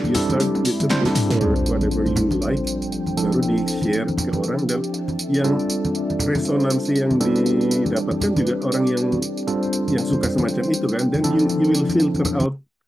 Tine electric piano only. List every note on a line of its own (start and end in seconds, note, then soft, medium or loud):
0.00 0.12 G3 medium
0.00 0.12 C4 medium
0.00 0.12 D4 medium
0.00 0.12 E4 medium
0.00 0.12 A4 medium
0.15 0.63 G3 medium
0.15 0.63 C4 medium
0.15 0.63 D4 medium
0.15 0.63 E4 medium
0.15 0.63 A4 medium
0.90 1.02 G3 medium
0.90 1.02 C4 medium
0.90 1.02 D4 medium
0.90 1.02 E4 medium
0.90 1.02 C5 loud
1.05 1.38 G3 medium
1.05 1.38 C4 medium
1.05 1.38 D4 medium
1.05 1.38 E4 medium
1.05 1.38 A4 medium
1.41 3.15 G3 medium
1.41 3.15 C4 medium
1.41 3.15 D4 medium
1.41 3.15 F4 medium
1.41 3.15 A4 medium
3.17 5.42 F3 medium
3.17 5.42 C4 medium
3.17 5.42 D4 medium
3.17 5.42 E4 medium
3.17 5.42 A4 medium
5.44 7.18 G3 medium
5.44 7.18 C4 medium
5.44 7.18 D4 medium
5.44 7.18 F4 medium
5.44 7.18 A4 medium
7.20 9.45 G3 medium
7.20 9.45 C4 medium
7.20 9.45 D4 medium
7.20 9.45 E4 medium
7.20 9.45 A4 medium
9.47 11.21 G3 medium
9.47 11.21 C4 medium
9.47 11.21 D4 medium
9.47 11.21 F4 medium
9.47 11.21 A4 medium
11.24 12.46 F3 medium
11.24 12.46 C4 medium
11.24 12.46 D4 medium
11.24 12.46 E4 medium
11.24 12.46 A4 medium